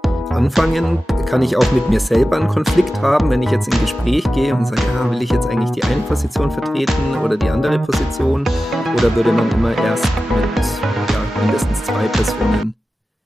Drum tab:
CC |--------|--------|--------|--------|
CP |--x---x-|--x---x-|--x---x-|--x---x-|
SD |--o---o-|--o---o-|--o---o-|--o---o-|
BD |o-o-o-o-|o-o-o-o-|o-o-o-o-|o-o-o-o-|

CC |x-------|--------|
CP |--x---x-|--x---x-|
SD |--o---o-|--o---o-|
BD |o-o-o-o-|o-o-o-o-|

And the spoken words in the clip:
anfangen? Kann ich auch mit mir selber einen Konflikt haben, wenn ich jetzt in ein Gespräch gehe und sage, ja, will ich jetzt eigentlich die eine Position vertreten oder die andere Position? Oder würde man immer erst mit ja, mindestens zwei Personen